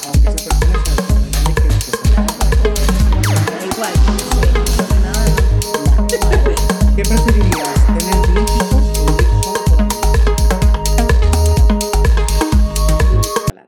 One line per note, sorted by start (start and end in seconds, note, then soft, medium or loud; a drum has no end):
0.02 closed hi-hat medium
0.02 tambourine soft
0.13 0.24 G#1 loud
0.13 kick loud
0.13 closed hi-hat soft
0.13 tambourine soft
0.13 riser medium
0.13 shaker medium
0.27 0.29 G#3 medium
0.38 closed hi-hat medium
0.38 tambourine medium
0.38 shaker medium
0.50 0.81 G#1 loud
0.50 closed hi-hat medium
0.50 closed hi-hat soft
0.50 tambourine medium
0.50 percussion blips medium
0.61 kick loud
0.61 cross-stick medium
0.61 snare loud
0.61 closed hi-hat soft
0.61 percussion blips medium
0.61 shaker medium
0.74 0.77 G#4 loud
0.74 cross-stick medium
0.74 snare soft
0.85 0.95 G#1 medium
0.85 closed hi-hat medium
0.85 open hi-hat medium
0.85 tambourine medium
0.98 1.01 F#3 medium
0.98 cross-stick medium
0.98 closed hi-hat medium
0.98 tambourine soft
0.98 percussion blips medium
1.09 1.15 G#3 medium
1.09 kick loud
1.09 closed hi-hat soft
1.09 tambourine soft
1.09 percussion blips medium
1.09 shaker medium
1.22 1.52 G#1 medium
1.33 snare loud
1.33 closed hi-hat medium
1.33 tambourine medium
1.33 shaker medium
1.45 1.48 D#3 medium
1.45 closed hi-hat medium
1.45 tambourine soft
1.45 percussion blips medium
1.57 kick loud
1.57 cross-stick medium
1.57 closed hi-hat soft
1.57 tambourine soft
1.57 shaker medium
1.70 1.78 G#2 loud
1.70 snare loud
1.70 percussion blips medium
1.70 shaker medium
1.81 closed hi-hat medium
1.81 tambourine medium
1.93 cross-stick medium
1.93 closed hi-hat medium
1.93 tambourine medium
1.93 shaker medium
2.04 2.14 G#1 loud
2.04 kick loud
2.04 snare loud
2.04 closed hi-hat soft
2.04 tambourine soft
2.04 shaker medium
2.17 2.19 G#3 medium
2.28 closed hi-hat medium
2.28 tambourine loud
2.28 percussion blips medium
2.28 shaker medium
2.41 2.72 G#1 loud
2.41 closed hi-hat soft
2.41 closed hi-hat medium
2.41 tambourine soft
2.41 percussion blips medium
2.52 kick loud
2.52 cross-stick medium
2.52 snare loud
2.52 closed hi-hat soft
2.52 shaker medium
2.65 2.68 G#4 loud
2.65 cross-stick medium
2.65 percussion blips medium
2.76 3.14 G#1 medium
2.76 snare medium
2.76 closed hi-hat loud
2.76 tambourine medium
2.76 shaker medium
2.83 snare medium
2.83 shaker medium
2.88 2.92 F#3 medium
2.88 cross-stick medium
2.88 snare medium
2.88 closed hi-hat medium
2.88 tambourine medium
2.88 percussion blips medium
2.88 shaker medium
2.94 snare medium
2.94 shaker medium
2.99 3.05 G#3 medium
2.99 kick loud
2.99 closed hi-hat soft
2.99 tambourine soft
2.99 shaker medium
3.12 3.43 G#2 medium
3.12 percussion blips medium
3.23 closed hi-hat medium
3.23 tambourine medium
3.23 zap medium
3.23 shaker medium
3.36 3.38 D#3 medium
3.36 closed hi-hat medium
3.36 tambourine soft
3.36 shaker medium
3.47 cross-stick loud
3.47 closed hi-hat soft
3.47 tambourine soft
3.47 percussion blips medium
3.60 shaker medium
3.71 closed hi-hat medium
3.71 tambourine medium
3.71 percussion blips medium
3.84 closed hi-hat medium
3.84 tambourine medium
3.84 shaker medium
3.95 4.05 G#1 loud
3.95 13.50 G#4 medium
3.95 kick loud
3.95 closed hi-hat soft
3.95 tambourine soft
3.95 downlifter medium
3.95 shaker medium
4.08 4.10 G#3 medium
4.08 percussion blips medium
4.18 closed hi-hat medium
4.18 tambourine medium
4.18 shaker medium
4.31 4.62 G#1 medium
4.31 closed hi-hat soft
4.31 closed hi-hat medium
4.31 tambourine medium
4.31 percussion blips medium
4.43 kick loud
4.43 cross-stick loud
4.43 snare loud
4.43 closed hi-hat soft
4.43 shaker medium
4.55 4.58 G#4 loud
4.55 12.19 A#5 medium
4.55 cross-stick medium
4.55 snare soft
4.65 4.76 G#1 medium
4.65 13.50 D#5 medium
4.65 closed hi-hat medium
4.65 open hi-hat medium
4.65 tambourine loud
4.79 4.82 F#3 medium
4.79 cross-stick medium
4.79 closed hi-hat medium
4.79 percussion blips medium
4.90 4.96 G#3 medium
4.90 kick loud
4.90 closed hi-hat soft
4.90 tambourine soft
4.90 percussion blips medium
4.90 shaker medium
5.03 5.33 G#1 medium
5.14 closed hi-hat medium
5.14 tambourine medium
5.14 shaker medium
5.27 5.29 D#3 medium
5.27 closed hi-hat medium
5.27 tambourine medium
5.37 kick loud
5.37 cross-stick loud
5.37 snare loud
5.37 closed hi-hat soft
5.37 tambourine soft
5.37 shaker loud
5.50 5.59 G#2 medium
5.62 closed hi-hat loud
5.62 tambourine medium
5.62 shaker medium
5.74 cross-stick medium
5.74 closed hi-hat medium
5.74 tambourine medium
5.74 percussion blips medium
5.86 5.95 G#1 loud
5.86 kick loud
5.86 closed hi-hat soft
5.86 tambourine soft
5.86 shaker medium
5.98 6.00 G#3 medium
6.09 closed hi-hat loud
6.09 tambourine medium
6.09 shaker medium
6.21 6.52 G#1 medium
6.21 closed hi-hat soft
6.21 closed hi-hat medium
6.21 tambourine medium
6.21 percussion blips medium
6.32 kick loud
6.32 cross-stick loud
6.32 snare loud
6.32 closed hi-hat soft
6.32 tambourine soft
6.32 shaker medium
6.46 6.49 G#4 medium
6.46 cross-stick medium
6.46 percussion blips medium
6.57 6.66 G#1 medium
6.57 closed hi-hat loud
6.57 tambourine loud
6.57 percussion blips medium
6.57 shaker medium
6.70 6.73 F#3 medium
6.70 cross-stick medium
6.70 closed hi-hat medium
6.70 tambourine medium
6.70 percussion blips medium
6.81 6.86 G#3 medium
6.81 kick loud
6.81 closed hi-hat soft
6.81 tambourine soft
6.81 shaker medium
6.93 7.24 G#1 loud
7.04 closed hi-hat medium
7.04 tambourine loud
7.04 shaker medium
7.17 7.19 D#3 medium
7.17 closed hi-hat medium
7.17 closed hi-hat soft
7.17 tambourine medium
7.28 kick loud
7.28 cross-stick loud
7.28 snare loud
7.28 closed hi-hat soft
7.28 shaker medium
7.41 7.49 G#2 medium
7.41 snare medium
7.41 percussion blips medium
7.52 closed hi-hat loud
7.52 tambourine medium
7.52 zap medium
7.52 percussion blips medium
7.52 shaker medium
7.65 closed hi-hat medium
7.65 tambourine medium
7.76 7.85 G#1 loud
7.76 kick loud
7.76 closed hi-hat soft
7.76 tambourine soft
7.76 shaker medium
7.89 7.91 G#3 medium
8.00 closed hi-hat loud
8.00 tambourine loud
8.00 shaker medium
8.12 8.43 G#1 medium
8.12 closed hi-hat medium
8.12 closed hi-hat soft
8.12 tambourine medium
8.12 percussion blips medium
8.23 kick loud
8.23 cross-stick loud
8.23 snare loud
8.23 closed hi-hat soft
8.23 percussion blips medium
8.23 shaker medium
8.36 8.39 G#4 loud
8.36 cross-stick medium
8.36 snare soft
8.47 8.57 G#1 medium
8.47 closed hi-hat loud
8.47 open hi-hat medium
8.47 tambourine medium
8.60 8.63 F#3 medium
8.60 cross-stick medium
8.60 closed hi-hat medium
8.60 tambourine medium
8.60 percussion blips medium
8.71 8.77 G#3 medium
8.71 kick loud
8.71 closed hi-hat soft
8.71 tambourine soft
8.71 percussion blips medium
8.71 shaker medium
8.84 9.14 G#1 medium
8.94 closed hi-hat medium
8.94 tambourine loud
8.94 shaker medium
9.08 9.10 D#3 medium
9.08 closed hi-hat medium
9.08 tambourine soft
9.08 percussion blips medium
9.19 kick loud
9.19 cross-stick loud
9.19 snare loud
9.19 closed hi-hat soft
9.19 tambourine soft
9.19 shaker medium
9.31 9.40 G#2 medium
9.43 closed hi-hat loud
9.43 tambourine medium
9.43 shaker medium
9.55 cross-stick medium
9.55 closed hi-hat medium
9.55 tambourine medium
9.66 9.76 G#1 loud
9.66 kick loud
9.66 closed hi-hat soft
9.66 tambourine soft
9.66 shaker medium
9.79 9.81 G#3 medium
9.90 closed hi-hat medium
9.90 tambourine loud
9.90 percussion blips medium
9.90 shaker medium
10.02 10.33 G#1 medium
10.02 closed hi-hat medium
10.02 closed hi-hat soft
10.02 tambourine medium
10.02 percussion blips medium
10.14 kick loud
10.14 cross-stick medium
10.14 snare loud
10.14 closed hi-hat soft
10.14 shaker medium
10.27 10.30 G#4 loud
10.27 cross-stick medium
10.27 percussion blips medium
10.38 10.47 G#1 medium
10.38 kick medium
10.38 closed hi-hat loud
10.38 tambourine medium
10.38 shaker medium
10.51 10.54 F#3 medium
10.51 cross-stick medium
10.51 closed hi-hat medium
10.51 tambourine medium
10.51 percussion blips medium
10.62 10.67 G#3 medium
10.62 kick loud
10.62 closed hi-hat soft
10.62 tambourine soft
10.62 shaker medium
10.74 11.05 G#1 medium
10.74 percussion blips medium
10.86 closed hi-hat medium
10.86 tambourine loud
10.86 shaker medium
10.98 11.01 A#3 medium
10.98 closed hi-hat medium
10.98 closed hi-hat soft
10.98 tambourine medium
11.09 kick loud
11.09 cross-stick medium
11.09 snare loud
11.09 closed hi-hat soft
11.09 tambourine soft
11.09 shaker medium
11.22 11.52 D#2 medium
11.22 11.24 G#4 medium
11.22 snare medium
11.33 closed hi-hat loud
11.33 tambourine medium
11.33 percussion blips medium
11.33 shaker medium
11.46 closed hi-hat medium
11.46 tambourine medium
11.56 11.66 G#1 loud
11.56 kick loud
11.56 closed hi-hat soft
11.56 tambourine soft
11.56 shaker medium
11.70 11.72 G#3 medium
11.70 percussion blips medium
11.81 closed hi-hat medium
11.81 tambourine loud
11.81 shaker medium
11.93 12.24 G#1 medium
11.93 closed hi-hat soft
11.93 closed hi-hat medium
11.93 tambourine medium
11.93 percussion blips medium
12.04 kick loud
12.04 cross-stick medium
12.04 snare loud
12.04 closed hi-hat soft
12.04 tambourine soft
12.04 shaker medium
12.17 12.20 G#4 loud
12.17 13.50 C#6 medium
12.17 cross-stick medium
12.17 snare soft
12.28 12.38 G#1 medium
12.28 closed hi-hat loud
12.28 open hi-hat medium
12.28 tambourine medium
12.41 12.44 D#4 medium
12.41 cross-stick medium
12.41 closed hi-hat medium
12.41 tambourine soft
12.41 percussion blips medium
12.52 12.58 G#3 medium
12.52 kick loud
12.52 closed hi-hat soft
12.52 tambourine soft
12.52 percussion blips medium
12.52 shaker medium
12.65 12.95 G#1 medium
12.76 closed hi-hat medium
12.76 tambourine medium
12.76 shaker medium
12.88 12.91 D#3 medium
12.88 closed hi-hat medium
12.88 tambourine medium
12.99 kick loud
12.99 cross-stick medium
12.99 snare loud
12.99 closed hi-hat soft
12.99 tambourine soft
12.99 shaker medium
13.12 13.21 G#2 medium
13.23 closed hi-hat medium
13.23 tambourine medium
13.23 shaker medium
13.36 cross-stick medium
13.36 closed hi-hat medium
13.36 tambourine medium
13.36 percussion blips medium